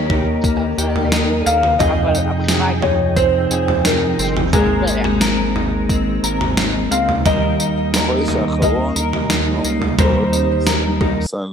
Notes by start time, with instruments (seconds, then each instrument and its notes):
Already playing: analog synth bass D#2, clean electric guitar A#3 G4, tonewheel organ A#3 D#4 A#4, felt piano C#5
0.10 clean electric guitar D#4, kick, floor tom
0.44 clean electric guitar A#3, kick, tambourine
0.78 analog synth bass D#2, clean electric guitar G4, tambourine
0.96 floor tom
1.12 clean electric guitar D#4, snare, tambourine
1.46 analog synth bass D#2, clean electric guitar A#3, felt piano F5, tambourine
1.63 floor tom
1.79 analog synth bass F2, tonewheel organ C3 F3 G#4 G5, clean electric guitar G#4, felt piano D#5, kick, floor tom, tambourine
2.15 clean electric guitar D#4, tambourine
2.48 clean electric guitar G#4, snare, tambourine
2.82 clean electric guitar D#4, felt piano C#5, floor tom
3.17 clean electric guitar C4, felt piano C5, kick, tambourine
3.51 analog synth bass F2, clean electric guitar G#4, tambourine
3.68 floor tom
3.85 clean electric guitar D#4, felt piano A#4, snare, tambourine
4.18 analog synth bass G1, clean electric guitar C4, tambourine
4.37 floor tom
4.53 analog synth bass G#1, clean electric guitar G#3 A#4, tonewheel organ G#3 A#3 C4, felt piano G#4, kick, floor tom, tambourine
4.87 clean electric guitar C#4, tambourine
5.04 clean electric guitar D#4, floor tom
5.21 clean electric guitar A#4, snare, tambourine
5.56 clean electric guitar D#4, floor tom
5.89 clean electric guitar C4, kick, tambourine
6.23 analog synth bass G#1, clean electric guitar A#4, tambourine
6.41 floor tom
6.57 clean electric guitar D#4, snare, tambourine
6.91 analog synth bass C#2, clean electric guitar C4, felt piano F5, tambourine
7.09 floor tom
7.25 analog synth bass D#2, tonewheel organ G3 A#3 D#4, clean electric guitar G3 A#4, felt piano D#5, kick, floor tom, tambourine
7.60 clean electric guitar D#4, tambourine
7.94 clean electric guitar A#4, snare, tambourine
8.28 clean electric guitar D#4, floor tom
8.62 clean electric guitar A#3, felt piano D#5, kick, tambourine
8.96 analog synth bass D#2, clean electric guitar A#4, tambourine
9.13 floor tom
9.30 clean electric guitar D#4, snare, tambourine
9.64 analog synth bass C#2, clean electric guitar A#3, tambourine
9.82 floor tom
9.98 analog synth bass D#2, clean electric guitar G3 A#4, felt piano C5, kick, floor tom, tambourine
10.32 clean electric guitar D#4, tambourine
10.67 clean electric guitar A#4, felt piano A#4, snare, tambourine
11.01 clean electric guitar D#4, kick, floor tom